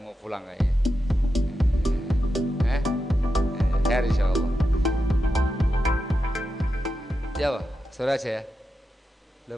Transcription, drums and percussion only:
0.60 kick
0.85 closed hi-hat
1.10 kick
1.35 closed hi-hat
1.60 kick
1.85 closed hi-hat
2.10 kick
2.35 closed hi-hat
2.60 kick
2.85 closed hi-hat
3.10 kick
3.35 closed hi-hat
3.60 kick
3.85 closed hi-hat
4.10 kick
4.35 closed hi-hat
4.60 kick
4.85 closed hi-hat
5.10 kick
5.35 closed hi-hat
5.60 kick
5.85 closed hi-hat
6.10 kick
6.35 closed hi-hat
6.60 kick
6.85 closed hi-hat
7.10 kick
7.35 closed hi-hat
7.60 kick
7.85 closed hi-hat
8.10 kick
8.35 closed hi-hat

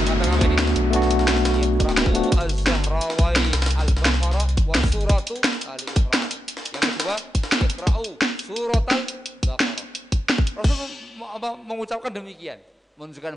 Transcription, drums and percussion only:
0.07 closed hi-hat
0.24 closed hi-hat
0.33 snare
0.41 kick, closed hi-hat
0.59 snare, closed hi-hat
0.67 snare
0.76 closed hi-hat
0.93 closed hi-hat
1.02 snare
1.10 closed hi-hat
1.19 snare
1.28 snare, closed hi-hat
1.37 snare
1.45 snare, closed hi-hat
1.54 snare
1.63 closed hi-hat
1.80 kick, closed hi-hat
1.89 snare
1.97 snare, closed hi-hat
2.06 kick
2.15 closed hi-hat
2.24 closed hi-hat
2.32 kick, closed hi-hat
2.41 closed hi-hat
2.49 closed hi-hat
2.58 closed hi-hat
2.66 snare, closed hi-hat
2.75 snare
2.84 closed hi-hat
3.01 closed hi-hat
3.10 snare
3.19 kick, closed hi-hat
3.36 snare, closed hi-hat
3.45 snare
3.53 snare, closed hi-hat
3.62 snare, closed hi-hat
3.66 snare, closed hi-hat
3.70 closed hi-hat
3.79 snare
3.88 kick, closed hi-hat
3.97 snare
4.05 snare, closed hi-hat
4.14 snare
4.23 closed hi-hat
4.31 snare
4.40 closed hi-hat
4.49 closed hi-hat
4.57 kick, closed hi-hat
4.74 snare, closed hi-hat
4.84 kick
4.92 closed hi-hat
5.01 closed hi-hat
5.09 kick, closed hi-hat
5.18 closed hi-hat
5.27 closed hi-hat
5.36 closed hi-hat
5.44 snare, closed hi-hat
5.53 snare
5.61 closed hi-hat
5.79 closed hi-hat
5.87 snare
5.96 kick, closed hi-hat
6.13 snare, closed hi-hat
6.22 snare
6.31 closed hi-hat
6.48 closed hi-hat
6.57 snare
6.65 closed hi-hat
6.74 snare
6.83 snare, closed hi-hat
6.91 snare
7.00 snare, closed hi-hat
7.09 snare
7.17 closed hi-hat
7.35 kick, closed hi-hat
7.43 snare
7.52 snare, closed hi-hat
7.61 kick
7.70 closed hi-hat
7.78 closed hi-hat
7.87 kick, closed hi-hat
8.04 closed hi-hat
8.22 snare, closed hi-hat
8.39 closed hi-hat
8.56 closed hi-hat
8.74 kick, closed hi-hat
8.91 snare, closed hi-hat
9.08 closed hi-hat
9.26 closed hi-hat
9.43 kick, closed hi-hat
9.60 snare, closed hi-hat
9.78 closed hi-hat
9.95 closed hi-hat
10.12 kick, closed hi-hat
10.29 snare, closed hi-hat
10.38 kick
10.47 closed hi-hat
10.64 kick, crash

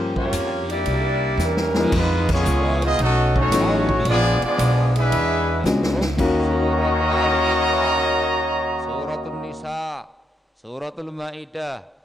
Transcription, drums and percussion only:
0.16 kick
0.33 kick, hi-hat pedal, ride
0.70 ride
0.86 kick, ride
1.39 snare, hi-hat pedal
1.57 snare
1.74 snare
1.92 kick, crash
2.29 kick, crash
2.45 hi-hat pedal
2.82 ride
2.99 kick, ride
3.36 kick
3.52 kick, snare, hi-hat pedal, ride
3.89 kick
4.05 kick, ride
4.42 ride
4.59 kick, hi-hat pedal, ride
4.96 ride
5.12 kick, ride
5.65 snare, hi-hat pedal
5.83 snare
6.01 snare
6.19 kick, crash

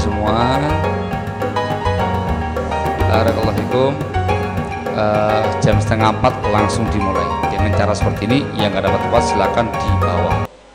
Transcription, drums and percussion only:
0.12 high conga, low agogo
0.26 cowbell, high conga, low agogo
0.40 high conga
0.54 cowbell, high conga, low agogo
0.68 cowbell, high conga, low agogo
0.83 cowbell, high conga
0.98 high conga
1.11 cowbell, high conga, low agogo
1.27 cowbell, high conga
1.40 cowbell, high conga, low agogo
1.56 high conga
1.70 cowbell, high conga, low agogo
1.84 high conga, low agogo
1.98 cowbell, high conga, low conga, low agogo
2.13 cowbell, high conga, low conga
2.27 cowbell, high conga, low timbale, low agogo
2.41 high conga, low agogo
2.56 cowbell, high conga, low agogo
2.71 high conga
2.84 cowbell, high bongo, high conga, low agogo
2.99 cowbell, high bongo, high timbale, low agogo
3.13 cowbell, low bongo, high conga, high timbale
3.28 low bongo, high timbale
3.42 cowbell, low bongo, high conga, low agogo
3.57 cowbell, low bongo, low timbale
3.71 cowbell, high conga, low agogo, claves
3.87 high conga
4.00 cowbell, high conga, low agogo
4.14 high conga, low agogo
4.28 cowbell, high conga, low conga, low agogo, claves
4.43 cowbell, high conga
4.57 cowbell, high conga, low timbale, low agogo
4.71 high conga, low agogo, claves
4.86 cowbell, high conga, low agogo
5.01 high conga
5.14 cowbell, high conga, low agogo, claves
5.29 cowbell, high conga, low agogo
5.44 cowbell, high conga
5.58 high conga
5.71 cowbell, high conga, low timbale, low agogo, claves
5.87 cowbell, high conga
6.00 cowbell, high conga, low agogo, claves
6.16 high conga
6.29 cowbell, high conga, low agogo
6.43 high conga, low agogo
6.56 cowbell, high conga, low conga, low agogo, claves
6.73 cowbell, high conga, low conga
6.86 cowbell, high conga, low timbale, low agogo
7.00 high conga, low agogo, claves
7.15 cowbell, high conga, low agogo
7.29 high conga
7.43 cowbell, high conga, low agogo, claves
7.58 cowbell, high conga, low agogo
7.72 cowbell, high conga
7.87 high conga
8.01 cowbell, high conga, low timbale, low agogo, claves
8.15 cowbell, high conga
8.29 cowbell, high conga, low agogo, claves
8.45 high conga
8.59 cowbell, high conga, low agogo
8.73 high conga, low agogo
8.87 cowbell, high conga, low conga, low agogo, claves
9.01 cowbell, high conga
9.16 cowbell, high conga, low timbale, low agogo
9.29 high conga, low agogo, claves
9.45 cowbell, high conga, low agogo
9.59 high conga
9.73 cowbell, high conga, low agogo, claves
9.87 cowbell, high conga, low agogo
10.02 cowbell, high conga
10.17 high conga
10.30 cowbell, high conga, low timbale, low agogo, claves

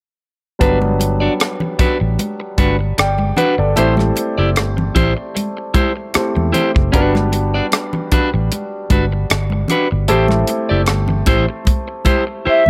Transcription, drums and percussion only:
0.61 kick, closed hi-hat
0.82 high conga
1.00 closed hi-hat, muted conga
1.40 cross-stick, closed hi-hat
1.60 low conga
1.79 kick, closed hi-hat, low conga
2.19 closed hi-hat, muted conga, high conga
2.58 kick, closed hi-hat, muted conga, high conga
2.98 cross-stick, closed hi-hat
3.18 high conga
3.37 closed hi-hat, muted conga, low conga
3.76 closed hi-hat, muted conga
3.97 cross-stick, high conga
4.16 closed hi-hat, muted conga
4.56 cross-stick, closed hi-hat, muted conga
4.78 low conga
4.96 kick, closed hi-hat, low conga
5.37 closed hi-hat, muted conga, high conga
5.74 kick, closed hi-hat, muted conga, high conga
6.14 cross-stick, closed hi-hat
6.36 high conga
6.54 closed hi-hat, low conga
6.76 kick
6.94 kick, closed hi-hat, muted conga
7.15 cross-stick, high conga
7.32 closed hi-hat, muted conga
7.72 cross-stick, closed hi-hat, muted conga
7.93 low conga
8.12 kick, closed hi-hat, low conga
8.52 closed hi-hat, high conga
8.90 kick, closed hi-hat, muted conga, high conga
9.30 cross-stick, closed hi-hat, muted conga
9.50 high conga
9.68 closed hi-hat, muted conga, low conga
10.08 closed hi-hat, muted conga
10.28 cross-stick, high conga
10.47 closed hi-hat, muted conga
10.86 cross-stick, closed hi-hat
11.08 low conga
11.26 kick, closed hi-hat, muted conga, low conga
11.65 kick, closed hi-hat, high conga
12.05 kick, closed hi-hat, high conga
12.66 high conga

